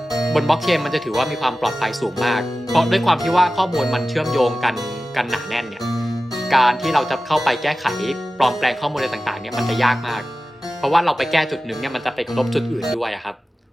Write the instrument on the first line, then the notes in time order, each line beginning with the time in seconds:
harpsichord
0.10 A#2 F4 D#5
0.62 F3 C#5
1.14 D#3 B4
1.65 C#3 A#4
2.16 B2 G#4
2.67 A#2 B4
3.19 G#2 F4 F5
3.73 A#2 D#5
4.24 B2 C#5
4.76 C#3 B4
5.29 D3 A#4
5.80 A#2 D5
6.31 F#3 D#4 D#5
6.82 F3 C#5
7.35 D#3 B4
7.87 F#3 A#4
8.42 G#3 G#4
8.97 G#2 F#4
9.52 A#2 D4 F4
9.60 F#4
9.68 F4
10.08 D3
10.62 F3
11.18 D#3
11.72 D3
12.28 A#2
12.82 D#3 A#3 D#5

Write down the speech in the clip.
บนบล็อกเชนมันจะถือว่ามีความปลอดภัยสูงมาก เพราะด้วยความที่ว่าข้อมูลมันเชื่อมโยงกันกันหนาแน่นเนี่ยการที่เราจะเข้าไปแก้ไขปลอมแปลงข้อมูลอะไรต่างๆเนี่ยมันจะยากมากเพราะว่าเราไปแก้จุดหนึ่งเนี่ยมันจะไปกระทบจุดอื่นด้วยครับ